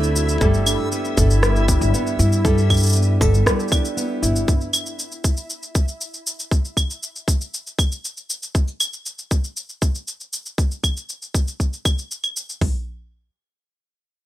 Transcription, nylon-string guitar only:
Already playing: D3 A3 C4 F#4 A4
0.16 F#4
0.41 G3 A4
0.66 D4
0.92 B3
1.17 A4
1.43 G3
1.68 D4
1.94 B3
2.19 E4
2.45 G3 A4
2.70 D4
2.95 B3
3.21 A4
3.46 G3
3.72 D4
3.97 B3
4.22 E4

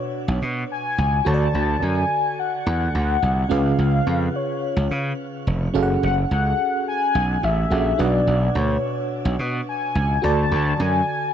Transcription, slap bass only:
0.28 B1
0.42 B2
0.98 C#2
1.26 D2
1.54 D2
1.82 F#2
2.67 E2
2.95 D2
3.22 C2
3.51 C#2
3.78 C#2
4.07 F2
4.77 C#2
4.91 C#3
5.47 F1
5.75 F#1
6.03 F#1
6.31 C#2
7.15 B1
7.43 A1
7.71 A#1
7.99 B1
8.27 B1
8.55 D2
9.25 B1
9.39 B2
9.95 C#2
10.23 D2
10.51 D2
10.80 F#2

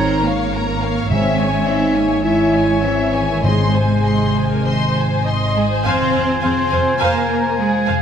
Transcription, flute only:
Already playing: A#5
1.11 G#5
2.23 G#5
3.43 G#5
5.56 G#5
5.85 C6
6.42 C6
6.99 A#5
7.57 G#5

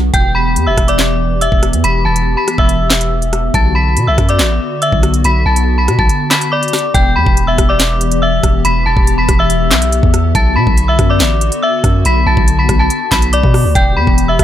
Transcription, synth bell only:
0.14 G5 G6
0.35 B5 B6
0.67 E5 E6
0.88 D5 D6
1.41 E5 E6
1.84 B5 B6
2.05 A5 A6
2.37 B5 B6
2.58 E5 E6
3.54 A5 A6
3.75 B5 B6
4.07 E5 E6
4.29 D5 D6
4.82 E5 E6
5.25 B5 B6
5.46 A5 A6
5.78 B5 B6
5.99 A5 A6
6.31 B5 B6
6.52 D5 D6
6.94 G5 G6
7.16 B5 B6
7.47 E5 E6
7.69 D5 D6
8.22 E5 E6
8.65 B5 B6
8.86 A5 A6
9.18 B5 B6
9.39 E5 E6
10.35 A5 A6
10.56 B5 B6
10.88 E5 E6
11.10 D5 D6
11.62 E5 E6
12.06 B5 B6
12.27 A5 A6
12.59 B5 B6
12.79 A5 A6
13.12 B5 B6
13.33 D5 D6
13.75 G5 G6
13.97 B5 B6
14.28 E5 E6

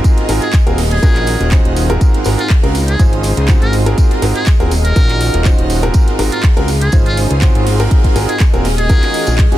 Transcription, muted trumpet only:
0.42 G#4
0.91 G#4
2.39 F4
2.88 G#4
3.62 A#4
4.36 G#4
4.85 A#4
6.32 F4
6.81 G#4
7.06 F4
8.29 G#4
8.78 G#4

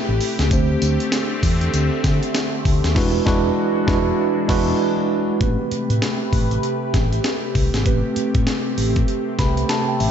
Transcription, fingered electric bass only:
0.09 A1
0.39 C#2
0.51 D2
0.82 D2
1.43 E2
1.74 D2
2.04 D3
2.65 D2
2.84 D#2
3.27 E1
3.88 E1
4.49 E1
5.41 A1
5.72 muted fingered electric bass stroke
5.90 A2
6.33 A1
6.94 A1
7.55 C2
7.74 G#1
7.86 A1
8.17 muted fingered electric bass stroke
8.35 A2
8.78 A1
9.39 C2
10.01 A1

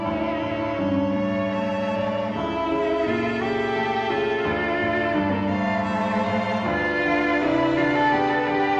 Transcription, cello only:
Already playing: E4
0.78 C#4
1.15 A3
2.36 E4
3.08 F4
3.42 G4
4.10 F4
5.14 D4
5.31 A#3
5.47 A3
6.66 F4
7.42 E4
7.77 F4
7.94 A4
8.11 G4
8.29 A4
8.47 G4

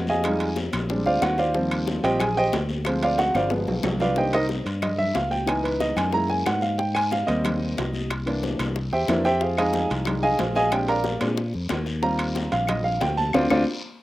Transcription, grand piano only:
0.10 G#4 D#5 F5 G#5
0.25 G3 G#3 D#4
0.90 G3 G#3 C4 D4
1.06 F4 C5 D5 F5
1.22 F#4 F#5
1.39 F4 C5 D5 F5
1.55 F3 G3 C4
2.03 F3 G3 C4 G4 C5 D#5 G5
2.20 G#4 G#5
2.37 G4 C5 D#5 G5
2.86 F3 G#3 C4
3.03 F4 C5 D5 F5
3.18 F#4 F#5
3.35 F4 C5 D5 F5
3.50 F3 G#3 B3
4.01 F4 B4 D5 F5
4.16 D#3 A#3 D4 G4 C5 D#5 G5
4.34 D#4 A#4 C5 D#5
4.83 D#5
4.98 E5
5.15 F5
5.31 G5
5.46 E3 B3 D#4 G#5
5.64 B4
5.80 D#5
5.97 G#5
6.13 G#3 A#3 E4 A#5
6.30 G#5
6.47 F#5
6.62 F5
6.79 G5
6.95 G#5
7.12 F5
7.26 G3 A#3 C4 D#5
8.26 E3 A#3 D4
8.93 G4 C5 E5 G5
9.08 E3 A#3 D4 E4 A#4 C5 E5
9.25 G4 C5 E5 G5
9.42 F4 G#4 C5 F5
9.58 F3 G#3 D#4 G#4 D#5 F5 G#5
10.07 G3 G#3 D#4
10.23 G#4 D#5 F5 G#5
10.40 F4 G#4 C5 F5
10.56 G#4 D#5 F5 G#5
10.71 G#3 C4 D4 G4 G5
10.89 A#4 D5 F5 A#5
11.21 G#3 C4 D4
12.02 G3 C4 F4 A#5
12.52 F5
12.69 D#5
12.84 F5
13.01 G5
13.17 A5
13.34 C4 D4 F4
13.51 C4 D4 F4

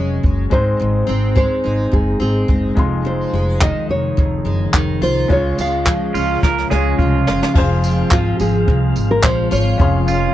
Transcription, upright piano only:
Already playing: G#3 C#4 F#4 C#5
0.50 G#3 C4 D#4
0.54 C5
2.75 G#3 D#4 F4
2.79 C6
5.28 G#3 C#4 F4 C#5
6.70 G#3 C#4 F4 C#5
7.54 F4 G#4
7.58 C5
9.78 C#4 F4 G#4 C6
9.82 F5

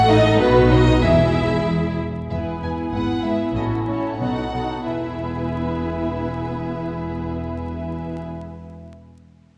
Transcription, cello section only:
Already playing: A2
0.39 B2
1.03 E2
2.31 E2
2.62 E2
2.93 G#2
3.24 G#2
3.54 A2
3.87 A2
4.21 B2
4.54 B2
4.87 E2

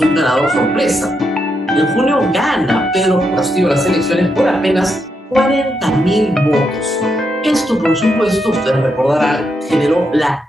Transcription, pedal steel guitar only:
0.02 E5
0.37 F#5
1.37 A5
1.69 G5
2.70 F#5
3.71 E5
5.36 F#5
6.37 D#5
6.53 B4
6.69 A4
7.19 C5
7.85 E5
8.02 D#5

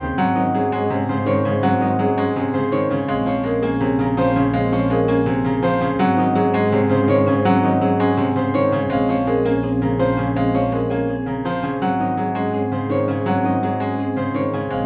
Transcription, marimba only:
0.00 C4
0.18 C4
0.55 G#4
0.72 C#4
0.91 C4
1.27 C5
1.46 C#4
1.63 C4
2.00 G#4
2.18 C#4
2.36 C4
2.72 C5
2.91 C#4
3.09 C4
3.45 A#4
3.63 C#4
3.81 C4
4.18 C5
4.36 C#4
4.54 C4
4.91 A#4
5.08 C#4
5.27 C4
5.63 C5
5.81 C#4
5.99 C4
6.35 G#4
6.54 C#4
6.72 C4
7.08 C5
7.27 C#4
7.45 C4
7.82 G#4
8.00 C#4
8.18 C4
8.54 C5
8.72 C#4
8.90 C4
9.27 A#4
9.45 C#4
9.63 C4
10.00 C5
10.17 C#4
10.36 C4
10.72 A#4
10.90 C#4
11.09 C4
11.45 C5
11.63 C#4
11.81 C4
12.18 G#4
12.36 C#4
12.54 C4
12.90 C5
13.09 C#4
13.27 C4
13.63 G#4
13.81 C#4
13.99 C4
14.36 C5
14.54 C#4
14.73 C4

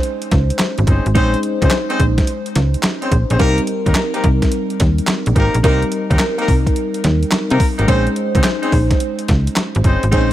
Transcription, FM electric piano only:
Already playing: G#3 C#4 D#4 C5
1.14 G#3 C#4 D#4 C5
3.39 G3 C4 D#4 A#4
5.63 G3 C4 D#4 A#4
7.87 G#3 C#4 D#4 C5
10.11 G#3 C4 D#4 C5
10.19 C#4

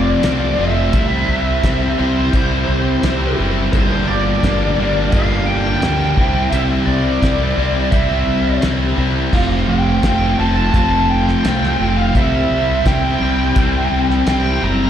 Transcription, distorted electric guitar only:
Already playing: F2 C3 F3 A3 C4 F4
0.23 F2 C3 F3 A3 C4 F4
0.57 F2 C3 F3 A3 C4 F4
0.94 C3 G3 C4 E4
1.64 C3 G3 C4 E4
1.98 C3 G3 C4 E4
2.33 C3 G3 C4 E4
3.03 C3 G3 C4 E4
3.38 C3 G3 C4 E4
3.72 G2 D3 G3 A#3 D4
4.41 G2 D3 G3 A#3 D4
4.77 G2 D3 G3 A#3 D4
5.13 G2 D3 G3 A#3 D4
5.82 G2 D3 G3 A#3 D4
6.16 C3 G3 C4 E4
6.52 C3 G3 C4 E4
7.22 C3 G3 C4 E4
7.57 C3 G3 C4 E4
7.92 C3 G3 C4 E4
8.62 C3 G3 C4 E4
8.97 C3 G3 C4 E4
9.32 F3 A3 C4 F4
10.03 F3 A3 C4 F4
10.39 F3 A3 C4 F4
10.74 F3 A3 C4 F4
11.45 F3 A3 C4 F4
11.80 F3 A3 C4 F4
12.15 C3 G3 C4 E4
12.87 C3 G3 C4 E4
13.22 C3 G3 C4 E4
13.57 C3 G3 C4 E4
14.28 C3 G3 C4 E4
14.62 C3 G3 C4 E4

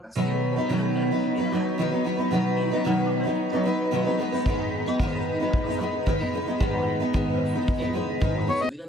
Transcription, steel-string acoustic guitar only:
0.15 B2 D#3 F#3 B3 D#4 B4
0.56 F#3 B3 D#4 B4
0.69 B2 D#3 F#3 B3 D#4 B4
1.11 F#3 B3 D#4 B4
1.37 F#3 B3 D#4 B4
1.51 F#3 B3 D#4 B4
1.78 B2 D#3 F#3 B3 D#4 B4
1.91 F#3 B3 D#4 B4
2.04 F#3 B3 D#4 B4
2.17 F#3 B3 D#4 B4
2.31 B2 D#3 F#3 B3 D#4 B4
2.71 F#3 B3 D#4 B4
2.84 B2 D#3 F#3 B3 D#4 B4
3.25 F#3 B3 D#4 B4
3.52 F#3 B3 D#4 B4
3.64 F#3 B3 D#4 B4
3.91 B2 D#3 F#3 B3 D#4 B4
4.04 F#3 B3 D#4 B4
4.18 G#3 B3 D#4 B4
4.32 G#3 B3 D#4 B4
4.46 G#2 D#3 G#3 B3 D#4 B4
4.86 G#3 B3 D#4 B4
5.00 G#2 D#3 G#3 B3 D#4 B4
5.40 G#3 B3 D#4 B4
5.67 G#3 B3 D#4 B4
5.80 G#3 B3 D#4 B4
6.06 G#2 D#3 G#3 B3 D#4 B4
6.20 G#3 B3 D#4 B4
6.33 G#3 B3 D#4 B4
6.46 G#3 B3 D#4 B4
6.60 G#2 D#3 G#3 B3 D#4 B4
7.00 G#3 B3 D#4 B4
7.13 G#2 D#3 G#3 B3 D#4 B4
7.54 G#3 B3 D#4 B4
7.80 G#3 B3 D#4 B4
7.93 G#3 B3 D#4 B4
8.20 G#2 D#3 G#3 B3 D#4 B4
8.47 G#3 B3 D#4 B4
8.60 G#3 B3 D#4 B4

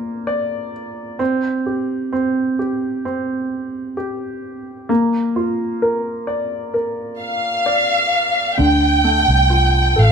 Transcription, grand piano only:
Already playing: A#3 F4 D5
0.27 D5
1.19 C4
1.66 G4
2.13 C4
2.59 G4
3.05 C4
3.97 G4
4.89 A#3
5.36 F4
5.82 A#4
6.27 D5
6.74 A#4
7.66 D5
8.58 D3
9.04 A3
9.50 F4
9.96 A4

